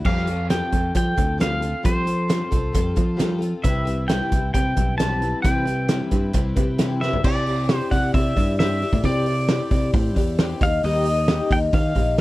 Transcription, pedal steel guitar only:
0.06 F5
0.51 G5
0.97 G5
1.41 F5
1.86 C5
3.64 E5
4.08 G5
4.54 G5
4.98 A5
5.42 G5
7.01 E5
7.25 D5
7.77 C5
7.91 F#5
8.14 E5
8.59 E5
9.05 D5
10.63 F5
10.85 D#5
11.52 G5
11.74 F5

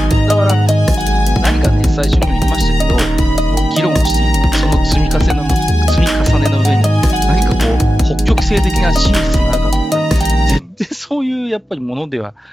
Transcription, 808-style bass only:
0.11 G#2
0.88 G#1
1.36 B1
1.65 G#2
1.84 G#1
2.13 G#1
2.23 D#1
2.42 A#1
2.61 D#1
2.90 D#1
3.19 D#1
3.48 G1
3.96 A#1
4.34 G1
4.44 G1
4.73 D#1
4.92 D#1
5.21 D#1
5.30 G#1
5.50 G#1
5.69 D#2
5.98 G#1
6.26 G#2
7.03 G#1
7.51 B1
7.80 G#2
7.99 G#1
8.28 G#1
8.38 D#1
8.57 A#1
8.76 D#1
9.05 D#1
9.34 D#1
9.63 G1
10.11 A#1
10.50 G1

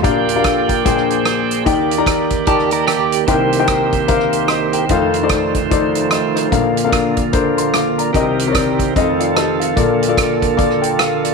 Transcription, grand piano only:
0.03 A#1 A#2 D4 G4 A#4 F5
0.35 D4 G4 A#4 F5
0.43 A4 F5
0.68 A#4 G5
0.85 A#1 A#2 D4 G#4 C5 G5
1.66 D#2 D#3 D#4 A#4 D5 G5
1.98 D#4 A#4 D5 A#5
2.47 D#4 A#4 D5 A5
3.27 C2 C3 D#4 A#4 C5 G5
3.59 D#4 A#4 C5 G5
4.08 D#4 A#4 C5 F5
4.49 D#5 C6
4.73 A#4 G5
4.90 F1 F2 D#4 A4 C5 F5
5.23 D#4 A4 C5 D5
5.71 D#4 A4 C5 D5
6.10 D#5 C6
6.35 D#4 C5
6.52 A#1 A#2 D4 A4 A#4 F5
6.84 C4 A4 A#4 F5
6.89 D4
7.33 D4 A4 A#4 C5
7.57 C6
7.74 F5 D6
7.98 D5 A#5
8.15 C2 C3 C4 G4 A#4 D#5
8.47 C4 G4 A#4 C#5
8.52 D5
8.96 F1 F2 C4 F4 G#4 D#5
9.01 A4
9.20 F4 D5 F5
9.35 G4 D#5 A5
9.60 A4 F5
9.76 A#1 A#2 A#3 F4 A4 D5
10.08 A#3 F4 A4 D5
10.57 A#3 F4 A4 D5
10.82 A#4 G5
10.99 A4 F5
11.23 F4 D5

